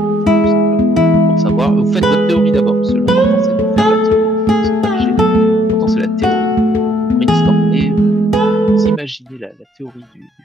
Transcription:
Already playing: E3 G#4
0.26 G#3 E4
0.44 G#4
0.79 B3
0.96 E3 E4
1.14 G#3
1.49 G#4
1.66 G#3
2.01 G#4 B4
2.36 G#3
2.54 G#4
2.89 B3
3.07 F#3 C#5
3.24 A3
3.59 A4
3.76 A3 A4
4.12 A4
4.28 G#4
4.47 A3 G#4
4.64 A4
4.83 F#4
5.00 B3
5.18 F#3 A4
5.35 A3
5.70 A4
5.87 A3
6.22 F#4 A4
6.57 A3
6.75 A4
7.10 B3
7.28 E3 G#4
7.46 G#3
7.80 G#4
7.98 G#3
8.33 A4 B4
8.68 G#3
8.86 B4

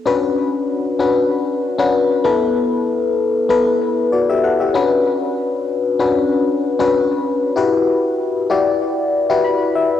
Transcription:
0.05 C#4 D4 F#4 B4
0.99 C#4 D4 F#4 B4
1.79 C#4 D4 F#4 B4
2.24 B3 E4 A4 B4
3.49 B3 E4 A4 B4
4.12 F#4 D5
4.30 G4 E5
4.44 A4 F#5
4.60 G4 E5
4.74 C#4 D4 F#4 B4
5.99 C#4 D4 F#4 B4
6.79 C#4 D4 F#4 B4
7.56 E4 F#4 G4 B4
8.50 E4 F#4 G4 D5
9.30 E4 F#4 G4 B4
9.44 B5
9.75 E5

